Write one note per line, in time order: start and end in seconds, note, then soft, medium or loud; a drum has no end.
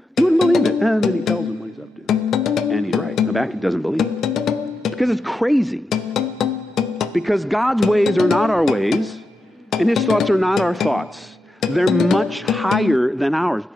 0.17 0.35 A#3 medium
0.41 0.51 C4 medium
0.55 0.63 D4 medium
0.65 0.83 D4 medium
1.03 1.21 A#3 medium
1.27 1.45 A3 medium
2.09 2.27 A3 medium
2.33 2.43 C4 medium
2.46 2.54 D4 medium
2.57 2.75 D4 medium
2.93 3.11 A#3 medium
3.18 3.36 A3 medium
3.99 4.18 A#3 medium
4.23 4.34 C4 medium
4.36 4.45 D4 medium
4.47 4.66 D4 medium
4.85 5.03 A#3 medium
5.92 6.10 A3 medium
6.16 6.26 C4 medium
6.40 6.58 C4 medium
6.77 6.95 A#3 medium
7.01 muted steel-string acoustic guitar stroke medium
7.82 8.00 A#3 medium
8.06 8.16 C4 medium
8.19 8.28 D4 medium
8.31 8.48 D4 medium
8.68 8.85 A#3 medium
8.92 9.09 A3 medium
9.72 9.91 A3 medium
9.96 10.06 C4 medium
10.10 10.18 D4 medium
10.20 10.38 D4 medium
10.57 10.75 A#3 medium
10.80 10.99 A3 medium
11.63 11.81 A#3 medium
11.87 11.97 C4 medium
12.00 12.08 D4 medium
12.11 12.29 D4 medium
12.48 12.66 A#3 medium
12.71 12.89 A3 medium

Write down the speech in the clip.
you wouldn't believe it. And then he tells him what he's up to. And he's right. Habakkuk doesn't believe it. Because it's crazy. Because God's ways are not our ways, and his thoughts are not our thoughts. They're much higher than ours.